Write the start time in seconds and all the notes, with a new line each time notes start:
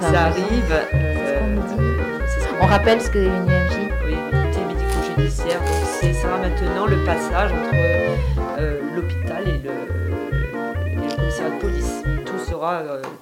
0.04 D#2 D#4 G4, darbuka dum
0.26 A#3 D#4 G4 G#4 A#4 B4, darbuka tek
0.37 G4 A#4
0.43 G4 G#4 B4
0.48 A#1 A#4 C#5, darbuka tek
0.68 A#3 D#4 G4 G#4 A#4 B4
0.73 darbuka tek
0.80 A#4 C#5
0.89 D#2 A#4 D#5
0.94 darbuka dum
1.13 A#3 D#4 G4 A#4, darbuka tek
1.27 darbuka tek
1.35 A#1, darbuka tek
1.48 darbuka tek
1.56 A#3 D#4 G4 A#4, darbuka tek
1.68 darbuka tek
1.77 D#2 G4, darbuka dum
1.97 A#3 D#4 G4 A#4 B4, darbuka tek
2.09 A#4
2.20 A#1 C#5, darbuka tek
2.40 A#3 D#4 G4 A#4 B4, darbuka tek
2.53 C#5
2.61 D#2 D#5, darbuka dum
2.74 D#5
2.82 A#3 D#4 G4 A#4 C#5, darbuka tek
2.96 B4
3.05 A#1 A#4, darbuka tek
3.25 A#3 D#4 G4 A#4, darbuka tek
3.47 D#2 C#5, darbuka dum
3.68 A#3 D#4 G4 A#4 D#5, darbuka tek
3.80 D#5
3.90 A#1 C#5, darbuka tek
4.02 B4
4.11 A#3 D#4 G4 A#4 B4, darbuka tek
4.31 D#2 G4 A#4, darbuka dum
4.44 E4 G#4, darbuka tek
4.52 A#3 D#4 G4 A#4, darbuka tek
4.66 D#4 G4, darbuka tek
4.74 A#1 G4 A#4, darbuka tek
4.94 A#3 D#4 G4 A#4, darbuka tek
5.07 darbuka tek
5.17 G#1 D#4 G#4, darbuka dum
5.38 B3 D#4 G#4 B4, darbuka tek
5.50 G4 A#4
5.60 D#2 G#4 C#5, darbuka tek
5.80 B3 D#4 G4 G#4 B4, darbuka tek
5.86 G#4
5.92 A#4 C#5
6.01 G#1 B4 D#5, darbuka dum
6.14 B4 D#5
6.22 B3 D#4 G#4 A#4 B4 C#5, darbuka tek
6.34 G#4 B4
6.43 A#1 D#4 A#4, darbuka tek
6.49 G#4 B4
6.57 G4 A#4
6.65 B3 D#4 G#4 B4, darbuka tek
6.85 D#2 D#4 G4, darbuka dum
7.07 A#3 D#4 G4 G#4 B4, darbuka tek
7.12 A#4
7.20 G4 A#4
7.29 A#1 A#4 C#5, darbuka tek
7.51 A#3 D#4 G4 G#4 A#4 B4, darbuka tek
7.62 A#4 C#5
7.72 F2 C5 D#5, darbuka dum
7.85 darbuka tek
7.94 A3 C4 F4 A4, darbuka tek
8.07 darbuka dum
8.16 C2, darbuka dum
8.27 darbuka dum
8.36 A3 C4 F4 A4, darbuka tek
8.49 darbuka tek
8.57 A#1 A#4, darbuka dum
8.71 G#4
8.79 A#3 D4 F4 A#4, darbuka tek
8.93 darbuka tek
9.01 F2 B4, darbuka tek
9.15 darbuka tek
9.22 A#3 D4 F4 A#4 D#5, darbuka tek
9.26 D5 D#5
9.35 D5
9.45 A#1 D5, darbuka dum
9.65 A#3 D4 F4 A#4, darbuka tek
9.76 B4
9.80 darbuka tek
9.86 F2 A#4, darbuka tek
10.02 darbuka tek
10.09 A#3 D4 F4 G#4 A#4, darbuka tek
10.31 A#1 A#4, darbuka dum
10.43 B4
10.51 A#3 D4 F4 A#4, darbuka tek
10.66 darbuka tek
10.74 F2 D5, darbuka tek
10.87 D#5, darbuka tek
10.93 A#3 D4 F4 A#4 D5, darbuka tek
11.18 A#1 A#4 D5, darbuka dum
11.31 darbuka tek
11.35 A#3 D4 F4 F#4 A#4
11.41 A#4, darbuka tek
11.50 G#4 B4
11.60 A#1 F4 A#4, darbuka tek
11.75 darbuka tek
11.79 A#3 D4 F4 G#4 A#4
11.84 darbuka tek
11.96 darbuka tek
12.03 G#1 D#4 A#4, darbuka dum
12.17 F4 G#4
12.23 B3 D#4 F#4 G#4 A#4 B4, darbuka tek
12.38 darbuka tek
12.47 D#2 G#4 B4, darbuka tek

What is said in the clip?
Ça raison. arrive. C'est ce qu'on nous dit. euh, ce que On rappelle ce qu'est une UMJ Oui, l'unité médico-judiciaire. Donc c'est ça va maintenant le passage entre euh, l'hôpital et le, et le commissariat de police. Tout sera euh,